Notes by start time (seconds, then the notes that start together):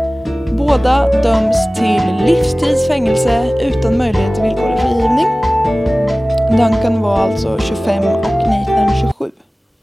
Already playing: C#2 E4 A#4 E5
0.04 closed hi-hat
0.25 C#2 D4 E4 A#4, closed hi-hat
0.47 A#1, kick, closed hi-hat
0.68 B1 B2 A3 D4 E4, kick, cross-stick, closed hi-hat
0.90 closed hi-hat
0.95 C#5
1.12 A3 D4 E4 D5, closed hi-hat
1.33 F#2 E5, kick, cross-stick, closed hi-hat
1.55 F#3 F#5, kick, closed hi-hat
1.76 A3 D4 E4 F#5, closed hi-hat
1.98 F#2, cross-stick, closed hi-hat
2.18 B1 D#4 G4 A4, kick, closed hi-hat
2.23 B4
2.41 F1 F3, kick, closed hi-hat
2.63 C5, cross-stick, closed hi-hat
2.85 closed hi-hat
3.05 C2 D#4 G4 A4, kick, closed hi-hat
3.26 C3, kick, cross-stick, closed hi-hat
3.50 closed hi-hat
3.70 C2 D#4 G4 A4, closed hi-hat
3.92 F1, kick, closed hi-hat
4.13 G1 G3 B3 F#4 A4, kick, cross-stick, closed hi-hat
4.36 E5, closed hi-hat
4.56 B3 F#4 A4 F#5, closed hi-hat
4.78 D2 G5, kick, cross-stick, closed hi-hat
4.99 D3 A5, kick, closed hi-hat
5.21 B3 F#4 A4 A5, closed hi-hat
5.43 D2, cross-stick, closed hi-hat
5.64 A1 A#3 E4 A4 D5, kick, closed hi-hat
5.86 C2 C3, kick, closed hi-hat
6.08 E5, cross-stick, closed hi-hat
6.30 closed hi-hat
6.51 G2 A#3 E4 A4, kick, closed hi-hat
6.72 G2, kick, cross-stick, closed hi-hat
6.94 closed hi-hat
7.16 G2 A#3 E4 A4, closed hi-hat
7.37 D2, kick, closed hi-hat
7.58 F2 F3 A3 E4 G4, kick, cross-stick, closed hi-hat
7.80 D5, closed hi-hat
8.01 A3 E4 G4 E5, closed hi-hat
8.23 C2 F5, kick, cross-stick, closed hi-hat
8.44 C3, kick, closed hi-hat
8.48 G5
8.66 A3 E4 G4 G5, closed hi-hat
8.88 C2, cross-stick, closed hi-hat